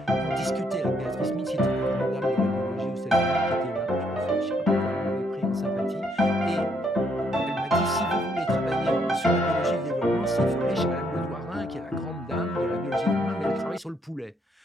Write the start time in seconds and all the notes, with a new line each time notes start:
0.08 C2 C3 C5 E5 G5
0.31 F5
0.45 G3 C4 E4 G4 C5 E5
0.71 D5
0.84 C2 C3 F#4 A4 C5
1.05 D#5
1.19 F#3 A3 D#4 D5
1.47 C5
1.58 C2 C3 D5
1.82 C5
2.00 G3 C4 E4 B4
2.22 E4 G4 C5
2.38 G1 G2
2.76 G3 C4 E4
3.11 F1 F2 C5 E5 G5
3.35 F5
3.51 A3 C4 F4 A4 C5 E5
3.75 D5
3.88 F#1 F#2 F#4 A4 C5
4.16 D#5
4.29 A3 C4 D#4 D5
4.50 C5
4.66 G1 G2 G4 C5 E5
5.05 G3 C4 E4
5.43 G1 G2
5.65 D5
5.78 G3 B3 D4 E5
6.03 F5
6.18 G1 G2 C5 E5 G5
6.41 F5
6.57 E3 A#3 C4 A#4 C5 E5
6.84 D5
6.95 C2 C3 E4 G4 C5
7.18 E5
7.33 E3 A#3 C#4 C#5 E5 A5
7.57 G5
7.71 F1 F2 F5 A5 C6
7.96 A5
8.11 F3 A3 C4 G5
8.36 F5
8.48 C2 C3 C5 C#5 E5
8.72 G5
8.86 G3 A#3 C#4 C5 C#5 E5
9.10 G5
9.24 F1 F2 A4 C5 F5
9.48 E5
9.64 F3 A3 C4 D5
9.90 C5
10.01 A#1 A#2 F3 A#3 D4 F4 A#4
10.23 D5
10.38 C2 C3 E3 A#3 C4 G4 A#4 D5
10.61 C5
10.77 F1 F2 C4 F4 A4
11.14 E2 E3
11.53 D2 D3
11.92 E2 E3
12.31 F2 A3
12.55 F4 A4 C5
12.70 F3 A3 C4
12.92 A#4 E5 G5
13.06 G2
13.43 E3 G3 A#3 G4 A#4 E5